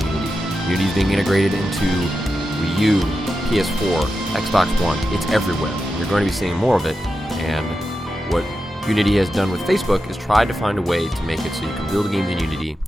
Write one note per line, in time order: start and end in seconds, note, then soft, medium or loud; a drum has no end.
0.00 0.17 A1 medium
0.00 0.24 A2 medium
0.00 0.25 E3 medium
0.00 0.26 A3 medium
0.00 0.27 C4 medium
0.00 0.28 E4 loud
0.00 0.28 E5 loud
0.00 kick loud
0.00 crash medium
0.25 0.42 A1 medium
0.25 0.74 A2 loud
0.25 0.76 E3 medium
0.25 0.76 A3 loud
0.25 0.77 C4 loud
0.25 0.78 E4 loud
0.25 crash medium
0.30 0.54 E5 loud
0.51 0.67 A1 medium
0.51 0.78 G5 loud
0.51 crash medium
0.75 0.91 A1 loud
0.75 1.24 A2 medium
0.75 1.25 E3 loud
0.75 1.25 A3 loud
0.75 1.26 C4 loud
0.75 1.26 E4 loud
0.75 1.78 A5 medium
0.75 crash medium
1.00 1.17 E1 loud
1.00 kick medium
1.00 crash medium
1.26 1.42 G1 loud
1.26 1.76 G2 loud
1.26 1.76 D3 loud
1.26 1.54 G3 loud
1.26 1.53 A#3 loud
1.26 1.51 D4 loud
1.26 snare loud
1.26 crash medium
1.51 1.67 A#1 medium
1.51 1.77 G3 medium
1.51 1.78 A#3 medium
1.51 1.78 D4 medium
1.51 crash medium
1.75 1.92 G1 loud
1.75 2.25 G2 loud
1.75 2.24 D3 medium
1.75 2.02 G3 medium
1.75 2.01 A#3 medium
1.75 2.03 G5 loud
1.75 crash medium
1.79 2.00 D4 medium
2.01 2.17 D2 medium
2.01 2.26 G3 medium
2.01 2.25 A#3 medium
2.01 2.25 D4 medium
2.01 2.79 F5 loud
2.01 crash medium
2.25 2.42 D2 loud
2.25 2.74 D3 loud
2.25 2.76 A3 loud
2.25 2.76 D4 loud
2.25 2.77 F4 loud
2.25 kick loud
2.25 crash medium
2.51 2.67 D2 medium
2.51 crash medium
2.76 2.92 D2 medium
2.76 3.25 D3 medium
2.76 3.25 A3 medium
2.76 3.26 D4 loud
2.76 3.26 F4 loud
2.76 3.03 C5 medium
2.76 crash medium
3.01 3.17 E2 medium
3.01 3.27 D5 medium
3.01 kick medium
3.01 crash medium
3.26 3.43 F1 loud
3.26 3.75 F3 loud
3.26 3.53 A3 loud
3.26 3.52 C4 medium
3.26 3.50 F4 loud
3.26 3.53 F5 loud
3.26 snare loud
3.26 crash medium
3.51 3.69 F1 medium
3.51 3.77 A3 medium
3.51 3.77 C4 medium
3.51 3.79 F4 medium
3.51 3.78 C5 medium
3.51 crash medium
3.76 3.94 F1 loud
3.76 4.00 F3 medium
3.76 4.01 A3 medium
3.76 4.00 C4 medium
3.76 4.00 F4 medium
3.76 5.76 C5 medium
3.76 crash medium
3.91 snare soft
4.01 4.18 A1 medium
4.01 4.24 A2 medium
4.01 4.25 E3 medium
4.01 4.26 A3 medium
4.01 4.27 C4 medium
4.01 4.28 E4 medium
4.01 kick loud
4.01 crash loud
4.25 4.43 A1 medium
4.25 4.74 A2 loud
4.25 4.75 E3 loud
4.25 4.76 A3 loud
4.25 4.76 C4 loud
4.25 4.77 E4 loud
4.25 crash medium
4.52 4.69 A1 medium
4.52 crash medium
4.75 4.94 A1 medium
4.75 5.25 A2 medium
4.75 5.26 E3 loud
4.75 5.26 A3 loud
4.75 5.27 C4 loud
4.75 5.27 E4 loud
4.75 crash medium
5.03 5.19 E1 medium
5.03 kick medium
5.03 crash medium
5.26 5.45 G1 loud
5.26 5.76 G2 medium
5.26 5.76 D3 medium
5.26 5.53 G3 medium
5.26 5.51 A#3 loud
5.26 5.50 D4 loud
5.26 snare loud
5.26 crash medium
5.51 5.69 A#1 medium
5.51 5.77 G3 medium
5.51 5.76 A#3 medium
5.51 5.76 D4 medium
5.51 crash medium
5.77 5.94 C2 medium
5.77 6.27 C3 medium
5.77 6.05 G3 loud
5.77 6.04 C4 loud
5.77 6.02 E4 loud
5.77 crash medium
6.03 6.20 A1 medium
6.03 6.29 G3 medium
6.03 6.28 C4 medium
6.03 6.28 E4 medium
6.03 crash medium
6.28 6.53 G1 medium
6.28 6.52 G3 medium
6.28 6.53 B3 medium
6.28 6.53 D4 medium
6.28 kick loud
6.28 crash medium
6.54 6.78 G1 medium
6.54 6.77 G3 medium
6.54 6.77 B3 medium
6.79 7.03 G1 medium
6.79 7.02 G3 medium
6.79 7.02 B3 medium
6.79 7.06 B4 medium
6.79 open hi-hat soft
7.04 7.28 D2 medium
7.04 7.28 G3 medium
7.04 7.28 B3 medium
7.04 7.32 G4 medium
7.04 kick medium
7.29 7.53 G1 medium
7.29 7.53 G3 medium
7.29 7.53 B3 medium
7.29 7.57 B4 medium
7.29 snare loud
7.29 open hi-hat medium
7.54 7.79 G1 medium
7.54 7.80 G3 medium
7.54 7.80 B3 medium
7.54 7.80 D4 medium
7.58 8.05 D5 medium
7.79 8.28 E1 medium
7.79 8.05 G3 medium
7.79 8.05 B3 medium
7.79 open hi-hat medium
8.06 8.31 G3 medium
8.06 8.31 B3 medium
8.06 8.32 D4 medium
8.06 8.33 B4 medium
8.31 8.55 F1 medium
8.31 8.55 F3 medium
8.31 8.56 C4 medium
8.31 8.57 F4 medium
8.31 8.85 C5 medium
8.31 kick medium
8.31 open hi-hat soft
8.56 8.81 F1 medium
8.56 8.80 F3 medium
8.56 8.80 C4 medium
8.81 9.06 F1 medium
8.81 9.07 F3 medium
8.81 9.07 C4 medium
8.81 9.07 F4 medium
8.81 9.09 D5 medium
8.81 open hi-hat medium
9.08 9.32 C2 medium
9.08 9.31 F3 medium
9.08 9.31 C4 medium
9.08 9.81 C5 medium
9.08 kick medium
9.32 9.57 F1 medium
9.32 9.57 F3 medium
9.32 9.57 C4 medium
9.32 snare loud
9.32 open hi-hat medium
9.58 9.83 F1 medium
9.58 9.83 F3 medium
9.58 9.84 C4 medium
9.58 9.84 F4 medium
9.73 snare soft
9.84 10.32 B1 medium
9.84 10.08 F3 medium
9.84 10.08 C4 medium
9.84 open hi-hat medium
10.10 10.34 F3 medium
10.10 10.34 C4 medium
10.35 10.60 C2 medium
10.35 10.60 C3 medium
10.35 10.60 G3 medium
10.35 10.61 C4 loud
10.35 kick medium
10.35 open hi-hat soft
10.61 10.85 C2 medium
10.61 10.84 C3 medium
10.61 10.84 G3 medium
10.86 11.11 C2 medium
10.86 11.10 C3 medium
10.86 11.10 G3 medium
10.86 11.14 D5 medium
10.86 open hi-hat soft
11.12 11.36 G1 medium
11.12 11.36 C3 medium
11.12 11.36 G3 medium
11.12 11.39 A#4 medium
11.12 kick medium
11.37 11.62 C2 medium
11.37 11.61 C3 medium
11.37 11.61 G3 medium
11.37 11.65 C5 medium
11.37 snare medium
11.37 open hi-hat medium
11.63 11.87 C2 medium
11.63 11.88 C3 medium
11.63 11.88 G3 medium
11.63 11.89 C4 medium
11.63 12.16 E5 medium
11.88 12.37 A#2 medium
11.88 12.12 C3 medium
11.88 12.13 G3 medium
11.88 open hi-hat medium
12.14 12.39 C3 medium
12.14 12.39 G3 medium
12.14 12.39 C4 medium
12.14 12.41 C5 medium
12.39 12.62 C2 medium
12.39 12.62 C3 medium
12.39 12.62 G3 medium
12.39 12.62 D5 medium
12.39 kick medium
12.39 open hi-hat medium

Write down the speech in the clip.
Unity? Unity is being integrated into Wii U, PS4, Xbox One. It's everywhere, and you're going to be seeing more of it. And what Unity has done with Facebook is tried to find a way to make it so you can build games in Unity